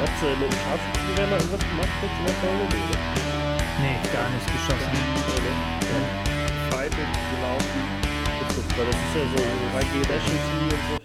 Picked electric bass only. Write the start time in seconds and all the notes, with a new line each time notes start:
0.07 E1
0.49 G1
0.95 D2
1.16 D2
1.39 E1
1.61 E1
1.83 E1
2.26 G1
2.71 E2
2.94 E1
3.15 D2
3.60 E1
4.02 G1
4.49 E2
4.71 E1
4.92 D2
5.37 E1
5.81 G1
6.26 D2
6.48 D2
6.69 E1
6.93 E1
7.14 E1
7.58 G1
8.03 D2
8.26 D2
8.47 E1
8.71 E1
8.93 E1
9.36 G1
9.82 E2
10.05 E1
10.26 D2
10.70 E1